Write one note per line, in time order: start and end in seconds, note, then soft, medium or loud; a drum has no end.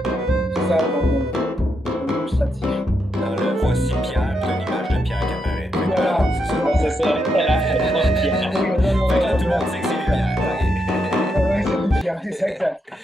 0.04 0.22 D#3 medium
0.04 0.22 F#3 medium
0.04 0.22 B3 medium
0.04 0.23 D#4 medium
0.04 0.16 C5 medium
0.04 davul high medium
0.16 0.29 B4 medium
0.27 0.72 F#2 medium
0.27 0.47 C5 loud
0.27 davul low medium
0.48 0.56 C5 medium
0.56 0.73 D#3 medium
0.56 0.73 F#3 medium
0.56 0.74 B3 medium
0.56 0.74 D#4 medium
0.56 1.30 B4 medium
0.56 davul high medium
0.69 davul high soft
0.79 0.96 D#3 medium
0.79 0.97 F#3 medium
0.79 0.97 B3 medium
0.79 0.97 D#4 medium
0.79 davul high medium
0.93 davul high soft
1.01 1.34 A1 medium
1.01 davul low loud
1.21 davul high soft
1.33 1.51 E3 medium
1.33 1.51 A3 medium
1.33 1.52 C4 medium
1.33 1.52 E4 medium
1.33 davul high medium
1.58 2.02 E2 medium
1.58 davul low medium
1.85 2.02 E3 medium
1.85 2.02 A3 medium
1.85 2.03 C4 medium
1.85 2.04 E4 medium
1.85 davul high medium
2.07 2.25 E3 medium
2.07 2.26 A3 medium
2.07 2.26 C4 medium
2.07 2.27 E4 medium
2.07 davul high medium
2.22 davul high soft
2.32 2.65 C2 medium
2.32 davul low medium
2.46 davul high soft
2.62 2.80 E3 medium
2.62 2.81 G3 medium
2.62 2.81 C4 medium
2.62 2.81 E4 medium
2.62 davul high medium
2.87 3.32 G2 medium
2.87 davul low medium
3.00 davul high soft
3.14 3.32 E3 medium
3.14 3.32 G3 medium
3.14 3.32 C4 soft
3.14 3.33 E4 medium
3.14 davul high medium
3.19 3.28 C5 medium
3.26 davul high soft
3.30 3.41 B4 medium
3.36 3.54 E3 medium
3.36 3.55 G3 medium
3.36 3.55 C4 medium
3.36 3.56 E4 medium
3.36 3.51 C5 medium
3.36 davul high medium
3.50 3.63 A4 medium
3.50 davul high soft
3.62 3.95 B1 medium
3.62 3.94 B4 medium
3.62 davul low medium
3.77 davul high soft
3.91 4.09 D#3 medium
3.91 4.10 F#3 medium
3.91 4.10 B3 soft
3.91 4.11 D#4 medium
3.91 davul high medium
3.95 4.05 D#5 medium
4.08 4.11 B4 medium
4.08 4.10 C5 medium
4.14 4.62 F#2 medium
4.14 4.19 C5 medium
4.14 davul low medium
4.21 4.26 E5 medium
4.28 4.31 E5 medium
4.33 4.43 D#5 medium
4.41 4.61 D#3 medium
4.41 4.61 F#3 soft
4.41 4.61 B3 soft
4.41 4.62 D#4 medium
4.41 4.45 G5 medium
4.41 davul high medium
4.47 4.57 F#5 medium
4.57 4.70 E5 medium
4.57 davul high soft
4.66 4.84 D#3 medium
4.66 4.84 F#3 medium
4.66 4.84 B3 medium
4.66 4.85 D#4 medium
4.66 4.80 G5 medium
4.66 davul high medium
4.79 4.93 F#5 medium
4.79 davul high soft
4.90 5.24 B1 medium
4.90 davul low medium
4.95 5.01 A5 medium
5.09 5.58 B5 loud
5.20 5.39 D#3 medium
5.20 5.39 F#3 medium
5.20 5.40 B3 medium
5.20 5.40 D#4 medium
5.20 davul high medium
5.45 5.92 F#2 medium
5.45 davul low medium
5.73 5.91 D#3 medium
5.73 5.91 F#3 soft
5.73 5.92 B3 medium
5.73 5.92 D#4 medium
5.73 5.87 B5 medium
5.73 davul high medium
5.85 5.93 A5 medium
5.85 davul high soft
5.96 6.13 D#3 medium
5.96 6.14 F#3 medium
5.96 6.14 B3 medium
5.96 6.14 D#4 medium
5.96 davul high medium
6.00 6.10 G5 medium
6.08 davul high soft
6.19 6.53 A1 loud
6.19 6.37 F#5 medium
6.19 davul low medium
6.34 davul high soft
6.39 6.66 G5 loud
6.49 6.68 E3 medium
6.49 6.69 A3 medium
6.49 6.69 C4 medium
6.49 6.70 E4 medium
6.49 davul high medium
6.65 7.05 F#5 medium
6.74 7.19 E2 medium
6.74 davul low medium
7.03 7.20 E3 medium
7.03 7.21 A3 medium
7.03 7.21 C4 soft
7.03 7.21 E4 medium
7.03 7.15 E5 medium
7.03 davul high medium
7.15 7.21 D#5 medium
7.15 davul high soft
7.22 7.43 E3 medium
7.22 7.28 C5 medium
7.22 davul high medium
7.26 7.43 A3 medium
7.26 7.44 C4 medium
7.26 7.44 E4 medium
7.26 8.40 D#5 medium
7.36 davul high soft
7.48 7.82 B1 medium
7.48 davul low medium
7.65 davul high soft
7.80 7.98 D#3 medium
7.80 7.98 F#3 medium
7.80 7.98 B3 medium
7.80 7.99 D#4 medium
7.80 davul high soft
7.92 davul high soft
8.04 8.49 F#2 medium
8.04 davul low medium
8.31 8.49 D#3 medium
8.31 8.49 F#3 medium
8.31 8.49 B3 medium
8.31 8.50 D#4 medium
8.55 8.72 D#3 medium
8.55 8.72 F#3 medium
8.55 8.72 B3 medium
8.55 8.73 D#4 medium
8.55 davul high medium
8.78 9.11 B1 medium
8.78 davul low medium
8.93 9.09 C6 medium
8.93 davul high soft
9.08 9.26 D#3 medium
9.08 9.27 F#3 medium
9.08 9.27 B3 medium
9.08 9.28 D#4 medium
9.08 9.21 B5 medium
9.08 davul high medium
9.22 9.48 A5 medium
9.33 9.78 F#2 medium
9.33 davul low medium
9.49 9.62 G5 medium
9.59 9.77 D#3 medium
9.59 9.77 F#3 medium
9.59 9.77 B3 medium
9.59 9.78 D#4 medium
9.59 9.86 A5 medium
9.59 davul high medium
9.74 davul high soft
9.82 10.00 D#3 medium
9.82 10.00 F#3 soft
9.82 10.00 B3 medium
9.82 10.00 D#4 medium
9.82 10.24 G5 medium
9.82 davul high medium
9.96 davul high soft
10.07 10.40 B1 loud
10.07 davul low medium
10.23 10.38 F#5 medium
10.23 davul high soft
10.37 10.55 D#3 medium
10.37 10.55 F#3 medium
10.37 10.56 B3 medium
10.37 10.56 D#4 medium
10.37 11.63 A5 medium
10.37 davul high medium
10.61 11.06 F#2 medium
10.61 davul low medium
10.88 11.06 D#3 medium
10.88 11.05 F#3 medium
10.88 11.06 B3 soft
10.88 11.06 D#4 medium
10.88 davul high medium
11.00 davul high soft
11.11 11.28 D#3 medium
11.11 11.29 F#3 medium
11.11 11.29 B3 medium
11.11 11.30 D#4 medium
11.11 davul high medium
11.25 davul high soft
11.36 11.69 A1 medium
11.36 davul low medium
11.52 davul high soft
11.64 11.83 E3 medium
11.64 11.83 A3 medium
11.64 11.83 C4 medium
11.64 11.84 E4 medium
11.64 davul high medium
11.90 12.01 E2 medium
11.90 12.01 G5 loud
11.90 davul low medium